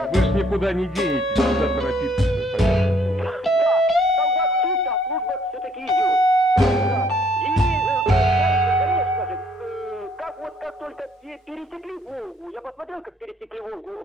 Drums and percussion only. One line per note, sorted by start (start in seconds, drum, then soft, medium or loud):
0.14 kick medium
0.14 closed hi-hat medium
0.95 closed hi-hat medium
1.36 snare medium
1.36 closed hi-hat medium
2.18 kick medium
2.18 closed hi-hat soft
2.59 kick medium
2.59 closed hi-hat medium
2.59 crash medium
6.57 kick medium
6.57 snare medium
6.57 closed hi-hat medium
7.56 kick medium
7.56 closed hi-hat soft
8.08 kick medium
8.08 crash medium